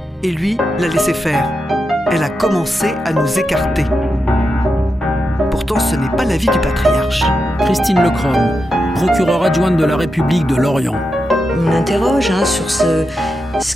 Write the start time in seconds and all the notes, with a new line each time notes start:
0.59 G#1 G#2 C5
0.96 G#3 C4 D#4 D#5
1.33 D#2 D#3 G#5
1.69 G#3 C4 D#4 G5
1.89 F5
2.06 G#1 G#2 D#5
2.43 G#3 C4 D#4 D#5
2.80 D#2 D#3
3.16 G#3 C4 D#4 C5
3.36 C#5
3.53 D#2 D#3 D#5
3.91 G3 C#4 D#4
4.27 A#1 A#2
4.64 G3 C#4 D#4
5.01 D#2 D#3
5.39 G3 C#4 D#4
5.75 A#1 A#2
6.12 G3 C#4 D#4
6.48 G#1 G#2 C5
6.85 G#3 C4 D#4 D#5
7.21 D#2 D#3 A#5
7.59 G#3 C4 D#4 G#5
7.79 G5
7.96 A#1 A#2 F5
8.34 G#3 A#3 D4 G5
8.71 F2 F3 G#5
9.07 G#3 A#3 D4 F5
9.28 D5
9.44 D#2 D#3 D#5
9.82 G3 A#3 D#4
10.19 A#1 A#2
10.56 G3 A#3 D#4
10.93 D#2 D#3
11.12 C#5
11.30 G3 A#3 D#4 C5
11.49 A#4
11.67 A#1 A#2 G#4
11.87 G4
12.05 G3 A#3 D#4 G#4
12.24 A#4
12.42 G#1 G#2 C5
12.79 G#3 C4 D#4 D#5
13.17 D#2 D#3 G#5
13.54 G#3 C4 D#4 G5